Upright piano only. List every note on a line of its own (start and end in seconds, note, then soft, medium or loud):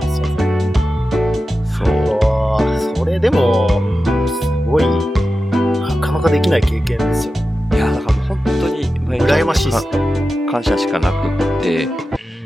0.38 0.62 A3 medium
0.38 0.63 D4 medium
0.38 0.63 F#4 medium
0.38 0.63 A4 medium
1.12 1.36 A3 medium
1.12 1.36 D4 medium
1.12 1.33 F#4 medium
1.12 1.33 A4 medium
1.34 1.40 F#4 soft
1.34 1.40 A4 soft
1.85 2.09 A3 medium
1.85 2.09 D4 medium
1.85 2.06 F#4 medium
1.85 2.05 A4 loud
2.07 2.13 F#4 soft
2.07 2.13 A4 soft
2.58 2.82 A3 medium
2.58 2.83 D4 medium
2.58 2.83 F#4 medium
2.58 2.83 A4 loud
3.32 3.56 B3 medium
3.32 3.56 E4 medium
3.32 3.57 G4 medium
3.32 3.57 B4 medium
4.06 4.30 B3 medium
4.06 4.30 E4 medium
4.06 4.26 G4 medium
4.06 4.26 B4 loud
4.27 4.33 G4 soft
4.27 4.33 B4 soft
4.78 5.03 B3 loud
4.78 5.03 E4 medium
4.78 4.99 G4 medium
4.78 4.99 B4 loud
5.01 5.07 G4 soft
5.01 5.07 B4 soft
5.52 5.76 B3 medium
5.52 5.76 E4 medium
5.52 5.76 G4 medium
5.52 5.77 B4 medium
6.25 6.50 A3 medium
6.25 6.50 D4 medium
6.25 6.50 F#4 medium
6.25 6.50 A4 medium
6.99 7.23 A3 medium
6.99 7.23 D4 medium
6.99 7.19 F#4 medium
6.99 7.19 A4 medium
7.21 7.27 F#4 soft
7.21 7.27 A4 soft
7.72 7.96 A3 loud
7.72 7.97 D4 medium
7.72 7.92 F#4 medium
7.72 7.93 A4 loud
7.94 8.00 F#4 soft
7.94 8.00 A4 soft
8.45 8.70 A3 medium
8.45 8.70 D4 medium
8.45 8.70 F#4 medium
8.45 8.70 A4 loud
9.18 9.43 D4 medium
9.18 9.43 E4 medium
9.18 9.43 G4 medium
9.18 9.43 B4 medium
9.77 9.83 G4 soft
9.77 9.83 B4 soft
9.91 10.16 D4 medium
9.91 10.16 E4 medium
9.91 10.17 G4 medium
9.91 10.17 B4 medium
10.66 10.90 D4 medium
10.66 10.90 E4 medium
10.66 10.90 G4 medium
10.66 10.90 B4 loud
11.38 11.63 D4 medium
11.38 11.63 E4 medium
11.38 11.64 G4 medium
11.38 11.64 B4 loud
12.13 12.17 C4 medium
12.13 12.17 E4 medium
12.13 12.17 G4 medium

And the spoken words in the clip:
すいません。そおーそれでも、うん、すごい、なかなかできない経験ですよね。う。いや、だからもう本当に、まゆちゃんには羨ましいですね。感謝しかなくって、